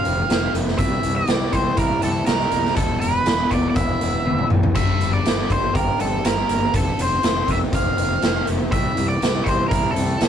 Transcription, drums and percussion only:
0.05 closed hi-hat medium
0.30 snare loud
0.30 closed hi-hat medium
0.55 closed hi-hat medium
0.68 snare soft
0.78 kick medium
0.78 closed hi-hat medium
1.03 closed hi-hat soft
1.27 snare medium
1.27 closed hi-hat medium
1.53 kick medium
1.53 closed hi-hat medium
1.77 kick loud
1.77 closed hi-hat medium
2.02 closed hi-hat medium
2.26 snare loud
2.26 closed hi-hat medium
2.40 snare soft
2.52 closed hi-hat medium
2.65 snare soft
2.76 kick loud
2.76 closed hi-hat medium
3.01 closed hi-hat medium
3.26 snare loud
3.26 closed hi-hat medium
3.51 kick medium
3.51 closed hi-hat medium
3.75 kick loud
3.75 closed hi-hat medium
4.01 closed hi-hat medium
4.26 high tom medium
4.39 mid tom soft
4.50 mid tom medium
4.63 floor tom medium
4.75 kick loud
4.75 closed hi-hat medium
4.75 crash medium
5.01 closed hi-hat soft
5.26 snare medium
5.26 closed hi-hat medium
5.50 kick medium
5.50 closed hi-hat medium
5.75 kick loud
5.75 closed hi-hat medium
6.00 closed hi-hat medium
6.25 snare medium
6.25 closed hi-hat medium
6.49 closed hi-hat medium
6.74 kick loud
6.74 closed hi-hat medium
6.99 closed hi-hat medium
7.23 snare medium
7.23 closed hi-hat medium
7.48 kick medium
7.48 closed hi-hat medium
7.73 kick loud
7.73 closed hi-hat medium
7.98 closed hi-hat medium
8.22 snare loud
8.22 closed hi-hat medium
8.47 closed hi-hat medium
8.72 kick medium
8.72 closed hi-hat medium
8.97 closed hi-hat soft
9.22 snare medium
9.22 closed hi-hat medium
9.46 kick medium
9.46 closed hi-hat soft
9.71 kick loud
9.71 closed hi-hat medium
9.96 closed hi-hat medium
10.21 snare loud
10.21 closed hi-hat medium

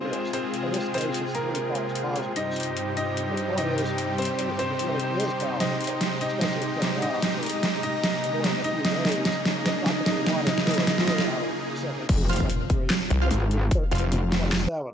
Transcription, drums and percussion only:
0.13 closed hi-hat soft
0.33 closed hi-hat medium
0.54 closed hi-hat soft
0.74 closed hi-hat medium
0.94 closed hi-hat soft
0.98 closed hi-hat medium
1.01 closed hi-hat medium
1.14 closed hi-hat medium
1.35 closed hi-hat soft
1.55 closed hi-hat medium
1.75 closed hi-hat soft
1.95 closed hi-hat medium
2.16 closed hi-hat soft
2.36 closed hi-hat medium
2.56 closed hi-hat soft
2.60 closed hi-hat medium
2.63 closed hi-hat medium
2.77 closed hi-hat medium
2.97 closed hi-hat soft
3.17 closed hi-hat medium
3.37 closed hi-hat soft
3.58 closed hi-hat medium
3.78 closed hi-hat soft
3.98 closed hi-hat medium
4.18 closed hi-hat soft
4.22 closed hi-hat medium
4.25 closed hi-hat medium
4.39 closed hi-hat medium
4.59 closed hi-hat soft
4.79 closed hi-hat medium
5.00 closed hi-hat soft
5.20 closed hi-hat medium
5.40 closed hi-hat soft
5.60 snare soft
5.60 closed hi-hat medium
5.81 closed hi-hat soft
5.84 closed hi-hat medium
5.87 closed hi-hat medium
6.01 snare medium
6.01 closed hi-hat medium
6.21 closed hi-hat soft
6.41 snare medium
6.41 closed hi-hat medium
6.62 closed hi-hat soft
6.82 snare medium
6.82 closed hi-hat medium
7.02 closed hi-hat soft
7.22 snare medium
7.22 closed hi-hat medium
7.43 closed hi-hat medium
7.46 closed hi-hat medium
7.49 closed hi-hat medium
7.63 snare medium
7.63 closed hi-hat medium
7.83 closed hi-hat soft
8.04 snare medium
8.04 closed hi-hat medium
8.24 closed hi-hat medium
8.44 snare medium
8.44 closed hi-hat medium
8.64 closed hi-hat soft
8.85 snare medium
8.85 closed hi-hat medium
9.05 snare medium
9.05 closed hi-hat medium
9.09 closed hi-hat medium
9.12 closed hi-hat medium
9.25 snare medium
9.25 closed hi-hat medium
9.45 snare medium
9.45 closed hi-hat medium
9.66 snare medium
9.66 closed hi-hat medium
9.86 snare medium
9.86 closed hi-hat medium
10.06 snare medium
10.06 closed hi-hat medium
10.27 snare medium
10.27 closed hi-hat medium
10.47 snare medium
10.47 closed hi-hat medium
10.58 snare medium
10.67 snare medium
10.67 closed hi-hat medium
10.71 closed hi-hat medium
10.74 closed hi-hat medium
10.78 snare medium
10.87 snare loud
10.87 closed hi-hat medium
10.98 snare medium
11.08 snare medium
11.08 closed hi-hat medium
11.18 snare medium
12.09 kick loud
12.09 closed hi-hat medium
12.09 crash loud
12.29 closed hi-hat medium
12.33 closed hi-hat medium
12.36 closed hi-hat medium
12.40 kick medium
12.50 closed hi-hat medium
12.70 kick loud
12.70 closed hi-hat medium
12.90 snare loud
12.90 clap medium
12.90 closed hi-hat medium
13.10 closed hi-hat medium
13.31 closed hi-hat medium
13.51 closed hi-hat medium
13.71 kick loud
13.71 closed hi-hat medium
13.91 closed hi-hat medium
13.95 closed hi-hat medium
13.98 closed hi-hat medium
14.12 closed hi-hat medium
14.32 snare medium
14.32 closed hi-hat medium
14.52 snare loud
14.52 clap loud
14.52 closed hi-hat medium

